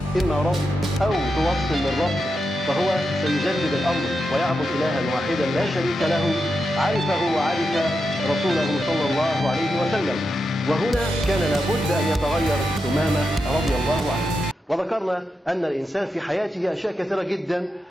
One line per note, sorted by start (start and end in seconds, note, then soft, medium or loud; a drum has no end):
0.00 0.16 G1 medium
0.00 1.09 G2 medium
0.00 1.10 D3 loud
0.00 1.11 G3 medium
0.00 0.21 G4 medium
0.05 0.17 G3 medium
0.05 0.19 B3 medium
0.05 0.20 D4 medium
0.19 0.47 G1 medium
0.19 0.50 G3 medium
0.19 0.50 B3 medium
0.19 0.51 D4 medium
0.19 0.51 G4 medium
0.19 kick medium
0.19 ride medium
0.49 0.77 G1 medium
0.49 0.96 G2 medium
0.49 0.96 D3 medium
0.49 0.67 G3 loud
0.49 0.66 B3 loud
0.49 0.66 D4 loud
0.49 0.64 G4 medium
0.49 snare medium
0.65 0.80 G3 medium
0.65 0.81 B3 medium
0.65 0.82 D4 medium
0.65 0.83 G4 medium
0.81 1.08 G1 medium
0.81 0.98 G3 medium
0.81 0.98 B3 medium
0.81 0.96 D4 medium
0.81 0.95 G4 medium
0.81 snare medium
0.96 1.12 G3 medium
0.96 1.11 B3 medium
0.96 1.10 D4 medium
0.96 1.10 G4 medium
0.96 floor tom medium
1.11 1.71 G2 loud
1.11 1.72 D3 loud
1.11 1.40 G3 medium
1.11 1.41 B3 medium
1.11 1.42 D4 loud
1.11 1.43 G4 loud
1.15 1.77 G5 loud
1.41 1.72 G3 medium
1.41 1.73 B3 medium
1.41 1.74 D4 medium
1.41 1.74 G4 medium
1.72 2.19 G2 medium
1.72 2.19 D3 medium
1.72 1.89 G3 medium
1.72 1.88 B3 medium
1.72 1.87 D4 loud
1.72 1.86 G4 loud
1.72 2.05 F5 loud
1.87 2.02 G3 medium
1.87 2.02 B3 medium
1.87 2.02 D4 medium
1.87 2.03 G4 medium
2.03 2.36 E5 medium
2.03 muted overdriven electric guitar stroke soft
2.17 2.63 G3 medium
2.17 2.64 B3 medium
2.17 2.65 D4 medium
2.17 2.66 G4 medium
2.37 3.31 D5 medium
2.64 2.82 G3 medium
2.64 2.80 B3 medium
2.64 2.80 D4 medium
2.64 2.79 G4 medium
2.80 2.95 G3 medium
2.80 2.96 B3 medium
2.80 2.96 D4 medium
2.80 2.97 G4 medium
2.95 3.42 G2 medium
2.95 3.42 D3 loud
2.95 3.13 G3 medium
2.95 3.12 B3 loud
2.95 3.11 D4 loud
2.95 3.10 G4 medium
3.11 3.25 G3 medium
3.11 3.26 B3 medium
3.11 3.27 D4 medium
3.11 3.28 G4 medium
3.26 3.43 G3 medium
3.26 3.42 B3 medium
3.26 3.41 D4 medium
3.26 3.40 G4 medium
3.26 5.68 C5 medium
3.41 3.56 G3 medium
3.41 3.56 B3 medium
3.41 3.56 D4 medium
3.41 3.55 G4 medium
3.55 4.17 F2 loud
3.55 4.17 C3 loud
3.55 3.86 F3 loud
3.55 3.87 A3 loud
3.55 3.88 C4 loud
3.55 3.89 F4 loud
3.87 4.18 F3 medium
3.87 4.18 A3 medium
3.87 4.19 C4 medium
3.87 4.20 F4 medium
4.18 4.64 F2 medium
4.18 4.65 C3 loud
4.18 4.35 F3 medium
4.18 4.34 A3 loud
4.18 4.33 C4 loud
4.18 4.31 F4 loud
4.33 4.48 F3 medium
4.33 4.49 A3 medium
4.33 4.48 C4 medium
4.33 4.49 F4 medium
4.49 muted overdriven electric guitar stroke soft
4.63 5.08 F3 medium
4.63 5.09 A3 medium
4.63 5.10 C4 medium
4.63 5.11 F4 medium
5.09 5.27 F3 medium
5.09 5.26 A3 medium
5.09 5.25 C4 medium
5.09 5.24 F4 medium
5.25 5.41 F3 medium
5.25 5.41 A3 medium
5.25 5.42 C4 medium
5.25 5.42 F4 medium
5.41 5.87 F2 medium
5.41 5.87 C3 loud
5.41 5.58 F3 medium
5.41 5.57 A3 medium
5.41 5.56 C4 loud
5.41 5.54 F4 loud
5.55 5.69 F3 medium
5.55 5.71 A3 medium
5.55 5.72 C4 medium
5.55 5.72 F4 medium
5.71 5.89 F3 medium
5.71 5.87 A3 medium
5.71 5.86 C4 medium
5.71 5.85 F4 loud
5.87 6.02 F3 medium
5.87 6.01 A3 medium
5.87 6.01 C4 medium
5.87 6.00 F4 medium
6.01 6.61 G2 loud
6.01 6.62 D3 loud
6.01 6.32 G3 loud
6.01 6.33 B3 loud
6.01 6.34 D4 loud
6.01 6.35 G4 loud
6.01 6.97 D5 loud
6.33 6.64 G3 medium
6.33 6.63 B3 medium
6.33 6.65 D4 medium
6.33 6.65 G4 medium
6.63 7.09 G2 loud
6.63 7.10 D3 medium
6.63 6.81 G3 loud
6.63 6.80 B3 loud
6.63 6.80 D4 loud
6.63 6.78 G4 loud
6.79 6.94 G3 medium
6.79 6.93 B3 medium
6.79 6.94 D4 medium
6.79 6.95 G4 medium
6.94 7.27 A5 loud
6.94 muted overdriven electric guitar stroke soft
7.09 7.54 G3 medium
7.09 7.55 B3 medium
7.09 7.56 D4 medium
7.09 7.58 G4 medium
7.27 7.74 G5 loud
7.55 7.74 G3 medium
7.55 7.72 B3 medium
7.55 7.72 D4 medium
7.55 7.70 G4 medium
7.71 7.87 G3 medium
7.71 7.87 B3 medium
7.71 7.88 D4 medium
7.71 7.89 G4 medium
7.71 8.19 E5 loud
7.86 8.15 G2 medium
7.86 8.15 D3 medium
7.86 8.04 G3 medium
7.86 8.02 B3 loud
7.86 8.03 D4 loud
7.86 8.01 G4 loud
8.02 8.18 G3 medium
8.02 8.16 B3 medium
8.02 8.19 D4 medium
8.02 8.19 G4 medium
8.16 8.46 C2 medium
8.16 8.47 G2 loud
8.16 8.33 C3 loud
8.16 8.33 G3 loud
8.16 8.31 D4 loud
8.16 8.50 D5 medium
8.32 8.48 C3 medium
8.32 8.49 G3 medium
8.32 8.50 D4 medium
8.47 9.08 C2 medium
8.47 8.77 G2 medium
8.47 8.78 C3 loud
8.47 8.79 G3 loud
8.47 8.80 D4 loud
8.47 8.80 C5 medium
8.78 9.08 G2 medium
8.78 9.09 C3 medium
8.78 9.11 G3 medium
8.78 9.11 D4 medium
8.82 9.12 D5 medium
9.09 9.55 C2 medium
9.09 9.38 G2 medium
9.09 9.26 C3 medium
9.09 9.25 G3 loud
9.09 9.23 D4 loud
9.09 9.99 G5 medium
9.23 9.38 C3 medium
9.23 9.40 G3 medium
9.23 9.40 D4 medium
9.39 muted overdriven electric guitar stroke soft
9.54 10.00 C3 medium
9.54 10.01 G3 medium
9.54 10.02 D4 medium
9.99 10.31 G2 medium
9.99 10.17 C3 medium
9.99 10.15 G3 medium
9.99 10.14 D4 medium
10.15 10.31 C3 medium
10.15 10.32 G3 medium
10.15 10.32 D4 medium
10.31 10.77 C2 medium
10.31 10.60 G2 medium
10.31 10.49 C3 loud
10.31 10.47 G3 medium
10.31 10.46 D4 medium
10.47 10.61 C3 medium
10.47 10.62 G3 medium
10.47 10.63 D4 medium
10.61 10.90 G2 medium
10.61 10.79 C3 medium
10.61 10.77 G3 medium
10.61 10.76 D4 medium
10.77 10.92 C3 medium
10.77 10.92 G3 medium
10.77 10.91 D4 medium
10.92 11.23 G1 loud
10.92 11.51 G2 loud
10.92 11.52 D3 loud
10.92 11.22 G3 medium
10.92 11.23 B3 loud
10.92 11.24 D4 loud
10.92 11.25 G4 loud
10.92 11.88 D5 medium
10.92 kick loud
10.92 crash loud
11.23 11.53 G1 medium
11.23 11.52 G3 medium
11.23 11.53 B3 medium
11.23 11.54 D4 medium
11.23 11.54 G4 medium
11.23 kick loud
11.23 open hi-hat medium
11.52 11.84 G1 medium
11.52 11.99 G2 medium
11.52 11.99 D3 loud
11.52 11.70 G3 medium
11.52 11.70 B3 loud
11.52 11.68 D4 loud
11.52 11.67 G4 loud
11.52 snare loud
11.52 open hi-hat medium
11.68 11.83 G3 medium
11.68 11.83 B3 medium
11.68 11.83 D4 medium
11.68 11.83 G4 medium
11.84 12.14 G2 medium
11.84 12.37 A5 loud
11.84 muted overdriven electric guitar stroke soft
11.84 muted distorted electric guitar stroke medium
11.84 open hi-hat medium
11.99 12.43 G3 medium
11.99 12.45 B3 medium
11.99 12.46 D4 medium
11.99 12.47 G4 medium
12.15 12.45 G1 medium
12.15 kick loud
12.15 open hi-hat medium
12.31 12.45 G3 medium
12.31 12.46 B3 medium
12.31 12.47 D4 medium
12.31 12.47 G4 medium
12.37 12.57 G5 loud
12.45 12.75 G1 loud
12.45 12.63 G3 medium
12.45 12.62 B3 medium
12.45 12.61 D4 medium
12.45 12.60 G4 medium
12.45 open hi-hat medium
12.61 12.75 G3 medium
12.61 12.76 B3 medium
12.61 12.76 D4 medium
12.61 12.77 G4 medium
12.61 12.77 G5 medium
12.75 13.06 G1 medium
12.75 13.22 G2 loud
12.75 13.22 D3 medium
12.75 12.94 G3 medium
12.75 12.93 B3 medium
12.75 12.92 D4 medium
12.75 12.91 G4 loud
12.75 13.22 E5 medium
12.75 snare loud
12.92 13.05 G3 medium
12.92 13.06 B3 medium
12.92 13.07 D4 medium
12.92 13.08 G4 medium
13.06 13.37 G1 medium
13.06 13.24 G3 medium
13.06 13.23 B3 medium
13.06 13.22 D4 medium
13.06 13.21 G4 medium
13.06 open hi-hat medium
13.22 13.37 G3 medium
13.22 13.37 B3 medium
13.22 13.36 D4 medium
13.22 13.36 G4 medium
13.22 13.34 E5 medium
13.34 13.97 F1 medium
13.34 13.95 F2 loud
13.34 13.96 C3 loud
13.34 13.70 F5 medium
13.34 kick loud
13.34 open hi-hat medium
13.38 13.65 F3 loud
13.38 13.66 A3 loud
13.38 13.67 C4 loud
13.38 13.68 F4 loud
13.66 13.97 F3 medium
13.66 13.98 A3 medium
13.66 13.98 C4 medium
13.66 13.99 F4 medium
13.66 14.51 A5 medium
13.66 kick medium
13.66 open hi-hat medium
13.97 14.51 A1 medium
13.97 14.44 F2 medium
13.97 14.44 C3 medium
13.97 14.14 F3 loud
13.97 14.14 A3 medium
13.97 14.12 C4 medium
13.97 14.12 F4 loud
13.97 snare loud
13.97 open hi-hat medium
14.13 14.28 F3 medium
14.13 14.27 A3 medium
14.13 14.28 C4 medium
14.13 14.28 F4 medium
14.29 muted overdriven electric guitar stroke soft
14.29 muted distorted electric guitar stroke medium
14.29 open hi-hat medium
14.44 14.51 F3 medium
14.44 14.51 A3 medium
14.44 14.51 C4 medium
14.44 14.51 F4 medium